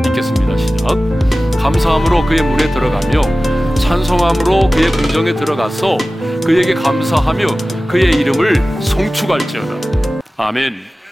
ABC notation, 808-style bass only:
X:1
M:4/4
L:1/16
Q:1/4=141
K:Am
V:1 name="808-style bass" clef=bass
E,, z2 A,,,8 A,,,4- A,,, | D,,,3 D,,,4- D,,, F,,,4- F,,, D,,,3- | D,,,3 D,,,4 A,,,4 D,,,3 E,,,2 | z16 |
z16 | z16 |]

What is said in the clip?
읽겠습니다. 시작. 감사함으로 그의 문에 들어가며 찬송함으로 그의 궁정에 들어가서 그에게 감사하며 그의 이름을 송축할지어다. 아멘.